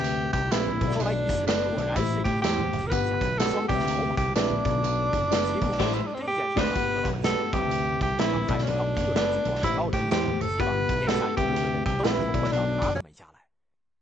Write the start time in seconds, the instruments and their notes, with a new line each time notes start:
Already playing: picked electric bass D2, tine electric piano C3 C4 B4 E5, tenor saxophone G4
0.04 closed hi-hat, tambourine
0.33 picked electric bass C2, tenor saxophone G4, kick, closed hi-hat, muted conga
0.51 picked electric bass A#1, tine electric piano C4 B4 E5, clean electric guitar E4 G4 B4, tenor saxophone E4, snare, closed hi-hat, tambourine
0.67 high conga, low conga
0.81 picked electric bass B1, tine electric piano B2 B3 A4 C5, kick, closed hi-hat, muted conga, high conga, low conga
0.88 tine electric piano D5, snare
0.95 tenor saxophone E4, muted conga
1.00 picked electric bass B1, tenor saxophone D4, closed hi-hat, tambourine
1.29 picked electric bass F#1, kick, closed hi-hat, muted conga
1.38 high conga
1.47 tine electric piano B3 A4 D5, clean electric guitar D4 A4 B4, tenor saxophone D4, snare, closed hi-hat, tambourine, muted conga
1.76 picked electric bass B1, closed hi-hat, muted conga, high conga
1.96 picked electric bass A1, tine electric piano A2 A3 G4 C5, tenor saxophone E4, kick, closed hi-hat, tambourine
2.24 picked electric bass A2, tenor saxophone G4, kick, closed hi-hat, muted conga
2.42 picked electric bass E2, tine electric piano A3 G4 C5, clean electric guitar E4 G4 C5, tenor saxophone G4, snare, closed hi-hat, tambourine, muted conga
2.59 high conga, low conga
2.73 picked electric bass F#1, closed hi-hat, high conga, low conga
2.87 tenor saxophone A#4 B4
2.92 picked electric bass G1, tine electric piano G2 B3 G4 F#5, kick, closed hi-hat, tambourine
3.21 picked electric bass B1, kick, closed hi-hat
3.31 high conga
3.38 tine electric piano B3 G4 F#5, clean electric guitar D4 F#4 B4, tenor saxophone A4, snare, closed hi-hat, tambourine
3.68 picked electric bass C2, tine electric piano C3 C4 B4 D5, tenor saxophone G4, kick, closed hi-hat, muted conga, high conga
3.75 picked electric bass D2, tine electric piano E5
3.79 snare
3.87 closed hi-hat, tambourine
4.17 picked electric bass C2, tenor saxophone G4, kick, closed hi-hat
4.36 picked electric bass A#1, tine electric piano C4 B4 E5, tenor saxophone D4, clean electric guitar E4 G4 B4, snare, closed hi-hat, tambourine
4.50 high conga, low conga
4.65 picked electric bass B1, tine electric piano B2 B3 A4 D5, kick, closed hi-hat, muted conga, high conga, low conga
4.83 picked electric bass B1, closed hi-hat, tambourine, muted conga
5.12 picked electric bass F#1, kick, closed hi-hat, muted conga
5.22 high conga
5.31 tine electric piano B3 A4 D5, clean electric guitar D4 A4 B4, snare, closed hi-hat, tambourine
5.61 picked electric bass B1, kick, closed hi-hat, high conga
5.71 snare
5.79 picked electric bass A1, tine electric piano A2 A3 G4 C5, clean electric guitar E4 G4 C5, kick, snare, crash
5.94 tenor saxophone E4
6.07 tenor saxophone D4
6.14 tenor saxophone C4
6.22 tenor saxophone D4
6.28 tenor saxophone G4
6.56 picked electric bass D2, tine electric piano D3 C4 F#4 D5, clean electric guitar A3 C4 D4 F#4 C5, tenor saxophone B4, kick, snare, crash
6.76 picked electric bass G1, tine electric piano G2 B3 G4 F#5, kick, closed hi-hat
7.05 picked electric bass B1, kick, closed hi-hat, muted conga
7.14 high conga
7.24 tine electric piano B3 G4 F#5, clean electric guitar D4 F#4 B4, tenor saxophone A4, snare, closed hi-hat
7.53 picked electric bass C2, tine electric piano C3 C4 B4 D#5, tenor saxophone G4, kick, closed hi-hat, high conga
7.60 picked electric bass D2, tine electric piano E5
7.71 closed hi-hat
8.01 picked electric bass C2, tenor saxophone G4, kick, closed hi-hat, muted conga
8.19 picked electric bass A#1, clean electric guitar C4 E4 B4, tine electric piano C4 B4 E5, tenor saxophone E4, snare, closed hi-hat, muted conga
8.34 high conga, low conga
8.48 picked electric bass B1, tine electric piano B2 B3 A4 D5, kick, closed hi-hat, muted conga, high conga, low conga
8.58 snare
8.63 tenor saxophone C#4
8.67 picked electric bass B1, tenor saxophone D4, closed hi-hat
8.97 picked electric bass F#1, kick, closed hi-hat
9.06 high conga
9.15 tine electric piano B3 A4 D5, clean electric guitar D4 A4 B4, tenor saxophone D4, snare, closed hi-hat
9.45 picked electric bass B1, closed hi-hat, muted conga, high conga
9.55 snare
9.63 picked electric bass A1, tine electric piano A2 A3 G4 C5, tenor saxophone E4, kick, closed hi-hat
9.93 picked electric bass A2, tenor saxophone G4, kick, closed hi-hat
10.11 picked electric bass E2, tine electric piano A3 G4 C5, clean electric guitar E4 G4 C5, tenor saxophone G4, snare, closed hi-hat, muted conga
10.26 high conga, low conga
10.41 picked electric bass F#1, tenor saxophone A4, closed hi-hat, high conga, low conga
10.60 picked electric bass G1, tine electric piano G2 B3 G4 F#5, tenor saxophone B4, kick, closed hi-hat
10.89 picked electric bass B1, kick, closed hi-hat
10.98 high conga
11.07 tine electric piano B3 G4 F#5, clean electric guitar D4 F#4 B4, tenor saxophone A4, snare, closed hi-hat
11.37 picked electric bass C2, tine electric piano C3 C4 B4 E5, tenor saxophone G4, kick, closed hi-hat, muted conga, high conga
11.47 picked electric bass D2
11.56 closed hi-hat
11.86 picked electric bass C2, tenor saxophone G4, kick, closed hi-hat, muted conga
12.04 picked electric bass A#1, tine electric piano C4 B4 E5, clean electric guitar E4 G4 B4, tenor saxophone E4, snare, closed hi-hat, muted conga
12.19 high conga, low conga
12.34 picked electric bass B1, tine electric piano B2 B3 A4 D5, kick, closed hi-hat, high conga, low conga
12.44 snare
12.52 picked electric bass B1, tenor saxophone D4, closed hi-hat, muted conga
12.81 picked electric bass F#1, kick, closed hi-hat, muted conga
12.91 high conga
12.95 tenor saxophone C#4